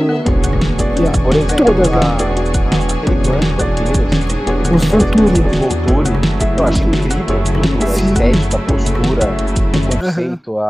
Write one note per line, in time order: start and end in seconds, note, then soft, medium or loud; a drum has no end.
0.00 0.22 A3 medium
0.00 0.23 A3 medium
0.00 0.24 E4 medium
0.00 0.24 F#4 medium
0.00 0.24 G#4 medium
0.00 0.25 G#4 medium
0.00 0.25 C#5 medium
0.00 0.22 E5 medium
0.09 0.26 F#5 loud
0.25 0.78 E1 loud
0.25 10.01 F#3 medium
0.25 0.76 B3 medium
0.25 0.77 D4 medium
0.25 5.84 D4 medium
0.25 0.77 F#4 medium
0.25 0.43 F#4 medium
0.25 5.84 G#4 medium
0.25 0.77 G#4 medium
0.25 0.78 C#5 loud
0.25 5.84 C#6 medium
0.25 kick loud
0.25 closed hi-hat medium
0.25 impact medium
0.44 0.61 F#5 loud
0.44 closed hi-hat medium
0.44 high conga medium
0.44 cabasa medium
0.52 cross-stick soft
0.52 high conga medium
0.61 snare loud
0.61 closed hi-hat medium
0.70 cross-stick soft
0.78 1.57 E1 medium
0.78 0.87 B3 loud
0.78 0.88 D4 medium
0.78 0.88 F#4 medium
0.78 0.88 G#4 medium
0.78 0.88 D5 loud
0.78 kick medium
0.78 closed hi-hat loud
0.78 cabasa medium
0.97 1.12 C#4 medium
0.97 closed hi-hat medium
1.06 cabasa soft
1.14 kick loud
1.14 closed hi-hat loud
1.14 cabasa medium
1.32 1.48 F#4 medium
1.32 snare loud
1.32 closed hi-hat medium
1.41 cabasa soft
1.49 1.66 F#5 loud
1.49 cross-stick soft
1.49 closed hi-hat medium
1.49 cabasa medium
1.65 2.18 E1 loud
1.65 2.17 B3 medium
1.65 2.17 D4 medium
1.65 2.17 F#4 medium
1.65 2.18 G#4 medium
1.65 2.18 C#5 loud
1.65 closed hi-hat medium
1.84 closed hi-hat medium
1.84 high conga loud
1.84 cabasa medium
1.93 cross-stick soft
1.93 high conga loud
2.02 2.18 C#4 medium
2.02 snare loud
2.02 closed hi-hat medium
2.11 cross-stick soft
2.19 2.97 E1 medium
2.19 2.28 B3 loud
2.19 2.28 D4 medium
2.19 2.28 F#4 medium
2.19 2.29 G#4 medium
2.19 2.29 D5 loud
2.19 closed hi-hat medium
2.19 cabasa medium
2.37 2.54 F#4 medium
2.37 closed hi-hat medium
2.46 cabasa soft
2.54 2.71 F#5 loud
2.54 kick loud
2.54 closed hi-hat loud
2.54 cabasa medium
2.72 snare loud
2.72 closed hi-hat medium
2.81 cabasa soft
2.89 closed hi-hat medium
2.89 cabasa medium
3.05 3.58 E1 loud
3.05 3.57 B3 medium
3.05 3.23 C#4 medium
3.05 3.57 D4 medium
3.05 3.58 F#4 medium
3.05 3.58 G#4 medium
3.05 3.58 C#5 loud
3.05 kick loud
3.05 closed hi-hat medium
3.24 closed hi-hat medium
3.24 high conga medium
3.24 cabasa medium
3.33 cross-stick soft
3.33 high conga loud
3.42 3.59 F#4 medium
3.42 snare loud
3.42 closed hi-hat medium
3.51 cross-stick soft
3.59 4.37 E1 medium
3.59 3.68 B3 loud
3.59 3.68 D4 medium
3.59 3.69 F#4 loud
3.59 3.69 G#4 medium
3.59 3.69 D5 loud
3.59 3.76 F#5 loud
3.59 kick medium
3.59 closed hi-hat medium
3.59 cabasa medium
3.77 closed hi-hat medium
3.86 cabasa soft
3.94 kick loud
3.94 closed hi-hat medium
3.94 cabasa medium
4.12 4.28 C#4 medium
4.12 snare loud
4.12 closed hi-hat medium
4.21 cabasa soft
4.30 cross-stick soft
4.30 closed hi-hat medium
4.30 cabasa medium
4.46 4.98 E1 loud
4.46 4.97 B3 medium
4.46 4.98 D4 medium
4.46 4.64 F#4 medium
4.46 4.98 F#4 medium
4.46 4.98 G#4 medium
4.46 4.99 C#5 loud
4.46 closed hi-hat medium
4.65 4.82 F#5 loud
4.65 closed hi-hat medium
4.65 high conga loud
4.65 cabasa medium
4.73 cross-stick soft
4.73 high conga loud
4.82 snare loud
4.82 closed hi-hat medium
4.91 cross-stick soft
4.91 cabasa soft
4.99 5.19 E1 medium
4.99 5.08 B3 loud
4.99 5.09 D4 medium
4.99 5.09 F#4 medium
4.99 5.09 G#4 medium
4.99 5.09 D5 loud
4.99 kick medium
4.99 closed hi-hat medium
4.99 cabasa medium
5.18 5.60 D1 loud
5.18 5.33 C#4 medium
5.18 closed hi-hat medium
5.27 cabasa soft
5.35 kick loud
5.35 closed hi-hat medium
5.35 cabasa medium
5.43 5.85 B3 medium
5.43 5.85 D4 medium
5.43 5.86 F#4 medium
5.43 5.86 G#4 medium
5.43 5.87 D5 loud
5.53 5.69 F#4 loud
5.53 snare loud
5.53 closed hi-hat medium
5.62 cabasa soft
5.70 5.86 E2 medium
5.70 5.86 F#4 medium
5.70 closed hi-hat medium
5.70 cabasa medium
5.86 6.39 F#1 loud
5.86 6.38 A3 medium
5.86 10.01 A3 medium
5.86 6.38 E4 medium
5.86 10.01 E4 medium
5.86 6.04 F#4 medium
5.86 6.38 F#4 medium
5.86 6.39 G#4 medium
5.86 6.39 C#5 loud
5.86 kick loud
5.86 closed hi-hat medium
6.05 6.22 F#5 loud
6.05 closed hi-hat medium
6.05 high conga medium
6.05 cabasa medium
6.15 cross-stick soft
6.15 high conga medium
6.23 snare loud
6.23 closed hi-hat medium
6.32 cross-stick soft
6.40 7.18 F#1 medium
6.40 6.49 A3 loud
6.40 6.49 E4 medium
6.40 6.49 F#4 medium
6.40 6.50 G#4 medium
6.40 6.50 E5 loud
6.40 kick medium
6.40 closed hi-hat medium
6.40 cabasa medium
6.58 6.74 C#4 medium
6.58 closed hi-hat medium
6.67 cabasa soft
6.75 kick loud
6.75 closed hi-hat medium
6.75 cabasa medium
6.93 7.10 F#4 medium
6.93 snare loud
6.93 closed hi-hat medium
7.02 cabasa soft
7.11 7.27 F#5 loud
7.11 cross-stick soft
7.11 closed hi-hat medium
7.11 cabasa medium
7.27 7.79 F#1 loud
7.27 7.78 A3 medium
7.27 7.78 E4 medium
7.27 7.79 F#4 medium
7.27 7.79 G#4 medium
7.27 7.80 C#5 loud
7.27 closed hi-hat medium
7.45 closed hi-hat medium
7.45 high conga medium
7.45 cabasa medium
7.55 cross-stick soft
7.55 high conga loud
7.63 7.79 C#4 medium
7.63 snare loud
7.63 closed hi-hat medium
7.72 cross-stick soft
7.80 8.58 F#1 medium
7.80 7.89 A3 loud
7.80 7.89 E4 medium
7.80 7.90 F#4 medium
7.80 7.90 G#4 medium
7.80 7.90 E5 loud
7.80 closed hi-hat medium
7.80 cabasa medium
7.98 8.15 F#4 medium
7.98 closed hi-hat medium
8.07 cabasa soft
8.16 8.33 F#5 loud
8.16 kick loud
8.16 closed hi-hat medium
8.16 cabasa medium
8.33 snare loud
8.33 closed hi-hat medium
8.43 cabasa soft
8.51 closed hi-hat medium
8.51 cabasa medium
8.67 9.20 F#1 loud
8.67 9.18 A3 loud
8.67 8.84 C#4 medium
8.67 9.19 E4 medium
8.67 9.19 F#4 medium
8.67 9.20 G#4 medium
8.67 9.20 C#5 loud
8.67 kick loud
8.67 closed hi-hat medium
8.86 closed hi-hat medium
8.86 high conga medium
8.86 cabasa medium
8.95 cross-stick soft
8.95 high conga medium
9.04 9.20 F#4 medium
9.04 snare loud
9.04 closed hi-hat medium
9.13 cross-stick soft
9.20 9.99 F#1 medium
9.20 9.29 A3 loud
9.20 9.30 E4 medium
9.20 9.30 F#4 medium
9.20 9.30 G#4 medium
9.20 9.30 E5 loud
9.20 9.38 F#5 loud
9.20 kick medium
9.20 closed hi-hat medium
9.20 cabasa medium
9.39 closed hi-hat medium
9.48 cabasa soft
9.56 kick loud
9.56 closed hi-hat medium
9.56 cabasa medium
9.74 9.90 C#4 medium
9.74 snare loud
9.74 closed hi-hat medium
9.83 cabasa soft
9.91 cross-stick soft
9.91 closed hi-hat loud
9.91 cabasa medium